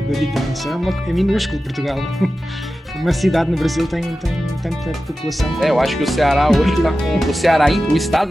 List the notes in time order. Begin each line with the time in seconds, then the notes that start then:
Already playing: A1 E4 C#5
0.14 C#4, snare, closed hi-hat
0.36 E5, snare, closed hi-hat
0.59 E4, closed hi-hat
0.83 B1 D4
1.28 D4
1.74 F#4
1.97 B1 D4
2.42 D4
2.88 F#4
3.11 B1 D4, kick, closed hi-hat
3.34 closed hi-hat
3.57 D4, closed hi-hat
3.80 cross-stick, closed hi-hat
4.02 F#4, closed hi-hat
4.25 B1 D4, kick, closed hi-hat
4.48 closed hi-hat
4.71 D4, closed hi-hat
4.94 cross-stick, closed hi-hat
5.17 F#4, closed hi-hat
5.39 D2 F#3 B3 E4 A4, kick, ride
5.62 ride
5.84 D4 F#4, ride
6.08 C2, snare, ride
6.31 F#4, ride
6.53 C#2 F#3 B3 E4 G#4 B4, kick, ride
6.76 ride
6.99 C#4, ride
7.22 E2 A4, snare, ride
7.45 E4, ride
7.67 C#2 F#3 B3 E4 G#4, kick, ride
7.90 snare, ride
8.13 C#4 B4, snare, ride